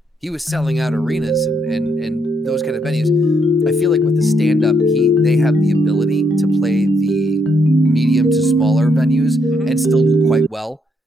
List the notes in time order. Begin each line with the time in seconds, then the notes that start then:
0.47 D#3
0.68 G4
0.88 A#3
1.08 G4
1.27 C5
1.46 G4
1.66 A#3
1.86 G4
2.05 A#3
2.25 G4
2.45 C5
2.65 G4
2.83 D#3
3.03 F4
3.23 D#4
3.43 F4
3.62 A4
3.81 F4
4.02 D#3
4.21 A3
4.40 D#4
4.61 F4
4.80 A4
4.99 F4
5.17 D#3
5.36 D4
5.55 G3
5.75 D4
5.94 G4
6.12 D4
6.31 G3
6.50 D4
6.69 G3
6.87 D4
7.08 G4
7.27 D4
7.46 D#3
7.66 C4
7.86 A#3
8.05 C4
8.24 A#4
8.43 C4
8.62 D#3
8.82 A#3
9.02 C4
9.23 A#3
9.43 A#4
9.64 C4
9.85 D#3 G4
9.92 G4
10.00 G4
10.04 D4 G4
10.14 G4
10.21 A#3 G4
10.28 G4
10.35 G4
10.42 D4 G4